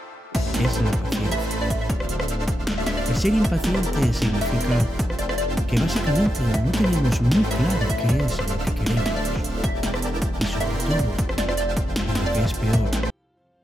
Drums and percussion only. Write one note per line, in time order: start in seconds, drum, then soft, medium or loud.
0.35 kick loud
0.35 closed hi-hat medium
0.35 crash loud
0.54 snare medium
0.54 closed hi-hat medium
0.65 cross-stick medium
0.73 closed hi-hat medium
0.93 kick loud
0.93 closed hi-hat medium
1.12 snare loud
1.12 closed hi-hat medium
1.31 closed hi-hat medium
1.51 closed hi-hat medium
1.70 kick medium
1.70 closed hi-hat medium
1.89 kick loud
1.89 closed hi-hat medium
2.00 cross-stick medium
2.09 closed hi-hat medium
2.20 cross-stick medium
2.28 closed hi-hat medium
2.48 kick loud
2.48 closed hi-hat medium
2.67 snare loud
2.67 closed hi-hat medium
2.86 snare medium
2.86 closed hi-hat medium
3.06 closed hi-hat medium
3.16 kick medium
3.25 closed hi-hat medium
3.44 kick loud
3.44 closed hi-hat medium
3.64 snare medium
3.64 closed hi-hat medium
3.74 cross-stick medium
3.83 closed hi-hat medium
4.02 kick loud
4.02 closed hi-hat medium
4.22 snare loud
4.22 closed hi-hat medium
4.41 closed hi-hat medium
4.61 closed hi-hat medium
4.80 kick medium
4.80 closed hi-hat medium
4.99 kick loud
4.99 closed hi-hat medium
5.10 cross-stick medium
5.19 closed hi-hat medium
5.29 cross-stick medium
5.38 closed hi-hat medium
5.57 kick loud
5.57 closed hi-hat medium
5.77 snare loud
5.77 closed hi-hat medium
5.96 snare medium
5.96 closed hi-hat medium
6.15 closed hi-hat medium
6.26 kick medium
6.35 closed hi-hat medium
6.54 kick loud
6.54 closed hi-hat medium
6.73 snare medium
6.73 closed hi-hat medium
6.84 cross-stick medium
6.93 closed hi-hat medium
7.12 kick loud
7.12 closed hi-hat medium
7.31 snare loud
7.31 closed hi-hat medium
7.51 closed hi-hat medium
7.70 closed hi-hat medium
7.89 kick medium
7.89 closed hi-hat medium
8.09 kick loud
8.09 closed hi-hat medium
8.20 cross-stick medium
8.28 closed hi-hat medium
8.39 cross-stick medium
8.48 closed hi-hat medium
8.67 kick loud
8.67 closed hi-hat medium
8.86 snare loud
8.86 closed hi-hat medium
9.06 snare medium
9.06 closed hi-hat medium
9.25 closed hi-hat medium
9.36 kick medium
9.44 closed hi-hat medium
9.64 kick loud
9.64 closed hi-hat medium
9.83 snare medium
9.83 closed hi-hat medium
9.94 cross-stick medium
10.02 closed hi-hat medium
10.22 kick loud
10.22 closed hi-hat medium
10.41 snare loud
10.41 closed hi-hat medium
10.60 closed hi-hat medium
10.80 closed hi-hat medium
10.99 kick medium
10.99 closed hi-hat medium
11.18 kick loud
11.18 closed hi-hat medium
11.29 cross-stick medium
11.38 snare medium
11.38 closed hi-hat medium
11.49 cross-stick medium
11.57 closed hi-hat medium
11.77 kick loud
11.77 closed hi-hat medium
11.96 snare loud
11.96 closed hi-hat medium
12.15 snare medium
12.15 closed hi-hat medium
12.35 closed hi-hat medium
12.45 kick medium
12.54 closed hi-hat medium
12.73 kick loud
12.73 closed hi-hat medium
12.93 snare medium
12.93 closed hi-hat medium
13.03 cross-stick medium